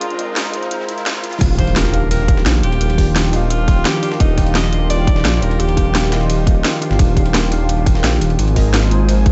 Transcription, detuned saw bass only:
1.41 D#1
2.46 A#1
2.63 D#1
2.81 D#1
4.20 D#1
5.25 A#1
5.42 D#1
5.60 D#1
6.91 G1
6.99 D#1
8.04 A#1
8.21 D#1
8.39 G#1

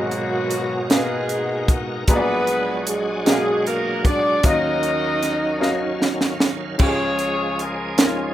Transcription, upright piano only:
Already playing: G#1 G#2 B2 F#4 G#4 A#4 D#5
0.90 A#3 F#4 G#4 A#4 F5
0.96 B3
2.08 A#1 A#2 B3 F#4 G#4 B4 A#5
2.15 D5
3.25 B2 F#4 G#4 A#4 F5
4.43 D#2 D#3 C#4 F#4 A#4 D#5 F5
5.60 C#4 F#4 A#4 D#5 F5
6.78 C#2 C#3 C#4 F4 G4
6.86 G#4
7.98 C#4 D#4 A#4
8.05 F4

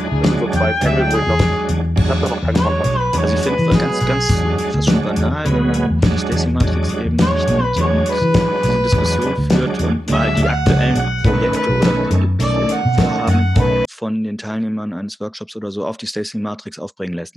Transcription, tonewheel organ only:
0.23 F#3 G#3 D4
0.81 F#3 G#3 D4
1.40 F#3 G#3 D4
1.96 F#3 G#3 D4
2.54 F#3 G#3 D4
3.13 F#3 G#3 D4
3.70 F#3 G#3 B3
4.29 F#3 G#3 D4
4.87 F#3 G#3 D4
5.45 F#3 G#3 B3
6.03 F#3 G#3 D4
6.61 F#3 G#3 D4
7.19 F#3 G#3 D4
7.77 F#3 G#3 D4
8.35 F#3 G#3 D4
8.92 F#3 G#3 D4
9.51 F#3 G#3 D4
10.08 F#3 G#3 D4
10.66 F#3 G#3 D4
11.24 D#3 A3 C#4
11.82 D#3 A3 C#4
12.39 D#3 A3 C#4
12.97 D#3 A3 C#4
13.56 D#3 A3 C#4

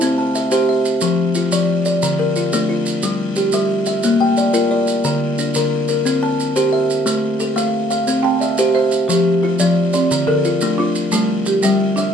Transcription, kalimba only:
Already playing: E5 A5
0.02 C4
0.18 A5
0.35 E5
0.51 G4 C5
0.69 E5
1.02 F3
1.36 F4
1.52 F3 D5
1.86 D5
2.03 D3
2.19 A#4
2.36 F4
2.53 A3 D4
2.69 F4
3.03 G3
3.37 G4
3.54 G3 E5
3.87 E5
4.04 A#3
4.21 G5
4.38 D5
4.54 F4 A#4
4.71 D5
5.05 D3
5.39 D4
5.56 D3 A#4
5.89 A#4
6.05 C4
6.23 A5
6.56 G4 C5
6.72 E5
7.06 A3
7.40 A4
7.56 A3 F5
7.91 F5
8.08 C4
8.24 A5
8.41 E5
8.59 G4 C5
8.75 E5
9.09 F3
9.43 F4
9.60 F3 D5
9.93 D5
10.11 D3
10.28 A#4
10.45 F4
10.62 A3 D4
10.79 F4
11.13 G3
11.64 G3 E5
11.98 E5

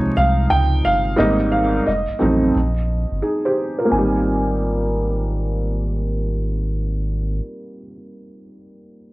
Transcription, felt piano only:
Already playing: C3 F3 G#3 D#4
1.16 G#2 G3 A#3 C4 D#4
2.19 F2 F#3 A3 C4 D#4
3.22 D#4 G#4
3.45 G4 C5
3.79 F4 A#4
3.85 A#3
3.89 C4
3.94 D#4
3.98 G3

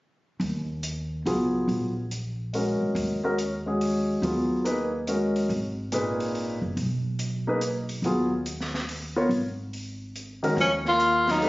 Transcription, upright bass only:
0.40 D#2
1.25 C#2
1.68 A#1
2.80 muted upright bass stroke
2.95 D#2
4.22 D#2
5.49 G#1
6.62 F#1
6.77 B1
8.02 D#2
9.29 G#1
10.56 D#2

